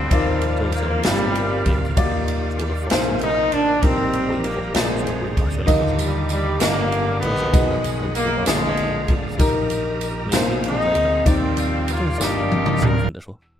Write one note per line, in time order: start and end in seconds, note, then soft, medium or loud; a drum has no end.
0.00 0.12 G2 medium
0.00 0.70 F3 medium
0.00 0.70 G3 medium
0.00 0.13 B3 medium
0.00 0.44 C4 loud
0.00 0.13 D4 medium
0.00 0.11 F4 medium
0.00 0.12 F4 medium
0.00 0.12 G4 medium
0.00 0.12 B4 medium
0.00 0.12 D5 medium
0.00 2.87 D5 medium
0.00 0.12 G5 medium
0.11 1.00 D#2 loud
0.11 1.00 D#3 medium
0.11 0.68 C4 medium
0.11 0.69 D#4 medium
0.11 0.69 F4 medium
0.11 3.79 F4 medium
0.11 0.69 A#4 medium
0.11 1.96 A#4 medium
0.11 0.69 D5 loud
0.11 2.87 F5 medium
0.11 kick loud
0.11 ride medium
0.41 ride soft
0.72 1.03 A#3 medium
0.72 ride soft
1.03 1.62 G1 medium
1.03 1.94 A#2 medium
1.03 1.93 C3 medium
1.03 1.74 G3 loud
1.03 1.61 C4 medium
1.03 1.62 D#4 medium
1.03 1.62 F4 medium
1.03 1.62 A#4 medium
1.03 1.62 F5 medium
1.03 snare loud
1.03 ride medium
1.35 ride soft
1.66 1.94 D2 medium
1.66 kick medium
1.66 ride soft
1.96 2.85 D#2 loud
1.96 2.85 D#3 medium
1.96 2.53 A#3 loud
1.96 2.54 D#4 medium
1.96 2.54 F4 medium
1.96 2.03 F#4 medium
1.96 2.88 G4 medium
1.96 2.54 D5 loud
1.96 kick loud
1.96 ride medium
2.04 2.57 G4 medium
2.28 ride soft
2.59 ride soft
2.90 3.48 A#1 medium
2.90 3.79 C3 medium
2.90 3.47 A#3 medium
2.90 3.47 D#4 medium
2.90 3.47 F4 medium
2.90 3.47 G#4 medium
2.90 4.73 A#4 medium
2.90 3.81 C5 medium
2.90 3.47 C5 medium
2.90 3.82 G#5 medium
2.90 snare loud
2.90 ride medium
3.21 3.51 D#4 loud
3.21 ride soft
3.52 3.80 A1 medium
3.52 3.83 D4 loud
3.52 ride soft
3.80 4.71 A#1 loud
3.80 4.70 A#2 medium
3.80 4.71 D#3 medium
3.80 4.71 G3 medium
3.80 4.44 C4 loud
3.80 4.39 D#4 medium
3.80 4.73 G4 medium
3.80 4.39 G4 medium
3.80 4.39 A#4 medium
3.80 4.73 D#5 medium
3.80 5.65 A#5 medium
3.80 kick loud
3.80 ride medium
4.13 ride soft
4.44 4.73 A#3 medium
4.44 ride soft
4.73 5.33 A#1 loud
4.73 5.63 A#2 medium
4.73 5.64 C3 medium
4.73 5.64 D3 medium
4.73 5.44 G#3 medium
4.73 5.31 C4 medium
4.73 5.32 F4 medium
4.73 5.31 G#4 medium
4.73 5.67 G#4 medium
4.73 5.32 A#4 medium
4.73 5.67 C5 medium
4.73 5.32 D5 medium
4.73 5.67 D5 medium
4.73 snare loud
4.73 ride medium
5.07 ride soft
5.37 5.65 D2 medium
5.37 kick medium
5.37 ride soft
5.65 6.57 D#2 loud
5.65 6.24 D3 loud
5.65 6.56 D#3 medium
5.65 6.24 F4 medium
5.65 7.50 G4 medium
5.65 6.24 G4 medium
5.65 6.25 A#4 medium
5.65 8.43 D#5 medium
5.65 6.25 D#5 loud
5.65 7.50 F5 medium
5.65 7.50 D6 medium
5.65 kick loud
5.65 ride medium
5.65 tambourine medium
5.99 6.27 G3 medium
5.99 ride soft
5.99 tambourine medium
6.29 6.59 G3 medium
6.29 ride soft
6.29 tambourine medium
6.59 7.18 G1 medium
6.59 7.17 D3 medium
6.59 7.50 D3 medium
6.59 7.50 G3 medium
6.59 7.17 A#3 loud
6.59 7.17 F4 medium
6.59 7.18 G4 medium
6.59 7.18 A#4 medium
6.59 7.18 D#5 medium
6.59 snare loud
6.59 ride medium
6.59 tambourine medium
6.92 ride soft
7.20 7.51 A#1 medium
7.20 8.11 D#3 medium
7.20 8.11 G#3 medium
7.20 7.79 B3 loud
7.20 ride soft
7.51 8.43 B1 loud
7.51 8.42 B2 medium
7.51 8.10 B3 medium
7.51 8.10 D#4 medium
7.51 8.10 F#4 medium
7.51 8.10 G#4 medium
7.51 8.46 G#4 medium
7.51 8.11 D#5 loud
7.51 8.46 F#5 medium
7.51 8.46 B5 medium
7.51 kick loud
7.51 ride medium
7.51 tambourine medium
7.84 ride soft
7.84 tambourine medium
8.15 8.44 A#3 loud
8.15 ride soft
8.15 tambourine medium
8.45 9.04 A#1 loud
8.45 9.35 D3 medium
8.45 9.36 D3 medium
8.45 9.36 F3 medium
8.45 9.12 G#3 loud
8.45 9.03 A#3 medium
8.45 9.04 D4 medium
8.45 9.04 F4 medium
8.45 9.04 G#4 medium
8.45 9.40 G#4 medium
8.45 9.04 D5 medium
8.45 9.39 D5 medium
8.45 9.39 F5 medium
8.45 11.24 A#5 medium
8.45 snare loud
8.45 ride medium
8.45 tambourine loud
8.77 ride soft
9.08 9.37 A1 loud
9.08 kick medium
9.08 ride soft
9.39 10.29 A#1 loud
9.39 10.29 A#2 medium
9.39 9.97 D#4 loud
9.39 9.97 G4 loud
9.39 10.32 G4 medium
9.39 9.97 A#4 loud
9.39 10.32 A#4 medium
9.39 10.32 D#5 medium
9.39 kick loud
9.39 ride medium
9.39 tambourine medium
9.70 ride soft
9.70 tambourine soft
10.01 ride soft
10.01 tambourine soft
10.31 10.91 A#1 loud
10.31 11.22 A#2 medium
10.31 10.90 A#3 medium
10.31 10.90 D#4 medium
10.31 10.90 F4 medium
10.31 10.90 G#4 medium
10.31 11.25 G#4 medium
10.31 11.25 C5 medium
10.31 10.90 C5 medium
10.31 13.09 F5 medium
10.31 snare loud
10.31 ride medium
10.31 tambourine loud
10.64 11.23 G#3 medium
10.64 11.23 C4 medium
10.64 11.23 D#4 loud
10.64 ride soft
10.94 11.23 D2 medium
10.94 ride soft
11.24 12.15 D#2 loud
11.24 12.15 D#3 medium
11.24 12.16 G3 medium
11.24 11.84 A#3 medium
11.24 11.83 D#4 medium
11.24 13.09 F4 medium
11.24 11.83 F4 medium
11.24 11.84 G4 medium
11.24 13.09 D5 medium
11.24 11.84 D5 medium
11.24 13.09 G5 medium
11.24 kick loud
11.24 ride medium
11.24 tambourine medium
11.29 12.17 F3 medium
11.29 11.90 C4 loud
11.57 ride soft
11.57 tambourine soft
11.88 12.19 A#3 medium
11.88 ride soft
11.88 tambourine medium
11.93 12.20 F4 medium
12.18 12.77 G1 medium
12.18 12.76 D#3 medium
12.18 13.09 G3 medium
12.18 12.76 A#3 medium
12.18 13.09 A#3 medium
12.18 13.09 D4 medium
12.18 12.90 D#4 loud
12.18 12.77 F4 medium
12.18 12.77 G4 medium
12.18 12.76 D5 medium
12.18 snare medium
12.18 tambourine medium
12.23 12.83 G4 loud
12.52 high tom medium
12.66 mid tom medium
12.81 13.09 D2 loud
12.81 13.09 A#4 loud
12.81 mid tom loud